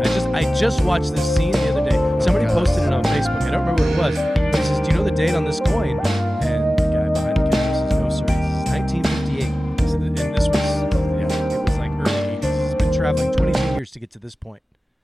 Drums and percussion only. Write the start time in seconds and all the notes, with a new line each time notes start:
0.04 snare, closed hi-hat
0.41 closed hi-hat
0.78 kick, closed hi-hat
1.16 closed hi-hat
1.36 kick, closed hi-hat
1.53 snare, closed hi-hat
1.91 kick, closed hi-hat
2.28 kick, closed hi-hat
2.49 closed hi-hat
2.65 kick, closed hi-hat
3.04 snare, closed hi-hat
3.41 closed hi-hat
3.78 kick, crash
4.15 closed hi-hat
4.36 kick
4.53 snare, closed hi-hat
4.90 kick, closed hi-hat
5.27 closed hi-hat
5.66 kick, closed hi-hat
6.04 snare, closed hi-hat
6.42 closed hi-hat
6.78 kick, closed hi-hat
7.15 closed hi-hat
7.36 kick
7.52 snare, closed hi-hat
7.91 kick, closed hi-hat
8.28 kick, closed hi-hat
8.66 closed hi-hat
9.04 snare, closed hi-hat
9.40 closed hi-hat
9.78 kick, closed hi-hat
10.17 closed hi-hat
10.37 kick
10.53 snare, closed hi-hat
10.91 kick, closed hi-hat
11.29 snare, closed hi-hat
11.50 closed hi-hat
11.67 kick, closed hi-hat
12.05 snare, closed hi-hat
12.42 closed hi-hat
12.80 kick, closed hi-hat
13.17 closed hi-hat
13.38 kick
13.54 snare, closed hi-hat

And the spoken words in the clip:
I just I just watched this scene the other day. Oh, Somebody Oh, God, posted it so on good. Facebook. I don't remember what it was, but he says, "Do you know the date on this coin?" And the guy behind the counter says, "No, sir." He says, "1958." So th- and this was he, Yeah. it, it was like early 80s. This has been traveling 22 years to get to this point.